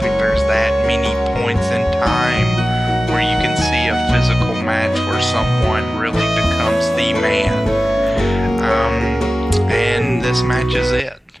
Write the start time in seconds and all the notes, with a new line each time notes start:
0.02 F#1 F#3 G#3 C#4 F#4 A#4 C#5
0.33 C#2
0.53 G#3 C#4 F#4 A#4
0.84 C#4 F#4 A#4
1.05 F#3 G#3 C#4 F#4 A#4
1.34 G#2 A#4
1.55 F#2 G#3 C#4 F#4 A#4 C#5
1.86 E2
2.05 D#2 D#3 F#3 D#4 F#4 A#4 D#5
2.36 A#1 F#3
2.56 F#3 A#3 D#4 F#4 A#4 F#5
2.87 F#3 D#4 F#4 A#4
3.07 D#3 F#3 D#4 F#4 A#4 F#5
3.38 D#3 F#3
3.57 D#2 F#3 D#4 F#4 A#4
3.62 G#5
3.90 A#3 F#5
4.09 B1 B2 D#3 F#3 B3 D#4 F#4 B4 D#5
4.39 F#2 F#3 B3 D#4 B4
4.53 D#5
4.60 F#3 B3 D#4 B4 C#5
4.91 F#3 B3 D#4 B4
4.95 D#5
5.10 B2 D#3 F#3 B3 D#4 F#4 B4
5.42 B2 B3
5.62 E2 F#3 B3 D#4 F#4 B4
5.92 D#4
6.13 A1 E3 A3 C#4 E4 A4 B4 D#5
6.43 E2 B3 C#4 E4 B4
6.63 A3 C#4 E4 B4 C#5
6.93 B3 C#4 E4 B4
7.14 A3 C#4 E4 A4 B4
7.45 A2 B3 B4
7.65 G1 A3 C#4 E4 A4 B4 C#5
7.96 C#4
8.16 F#1 F#3 A#3 C#4 F#4 G#4
8.20 A#4
8.47 C#2 A#3
8.67 A#3 C#4 F#4 C#5
8.71 G#4
8.98 A#3 G#4 A#4
9.02 C#4 F#4
9.19 F#3 A#3 C#4 F#4 G#4
9.50 F#2 A#3 G#4
9.70 G#1 A#3 C#4 F#4 G#4 A#4
10.01 A#1 C#4
10.21 B1 B2 D#3 F#3 B3 D#4 F#4 B4
10.54 F#3 B3 D#4 B4
10.73 B2 D#3 F#3 B3 D#4 B4